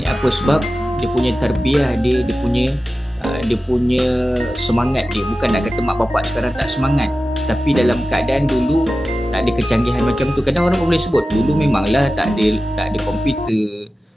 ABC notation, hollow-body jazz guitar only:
X:1
M:4/4
L:1/8
Q:"Swing" 1/4=107
K:Fm
V:1 name="Hollow-body jazz guitar"
z [F,A,EG] z6 | z3 [B,DAc] z4 | z3 [F,A,EG] z4 | z3 [F,A,EG] z3 [B,DAc]- |
[B,DAc]2 z [B,DAc] z4 | [F,A,EG] z2 [F,A,EG] z4 |]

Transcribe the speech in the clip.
Ni apa sebab dia punya tarbiyah dia, dia punya ah, dia punya semangat dia. Bukan nak kata mak bapak sekarang tak semangat, tapi dalam keadaan dulu tak ada kecanggihan macam tu. Kadang orang pun boleh sebut dulu memanglah tak ada tak ada komputer,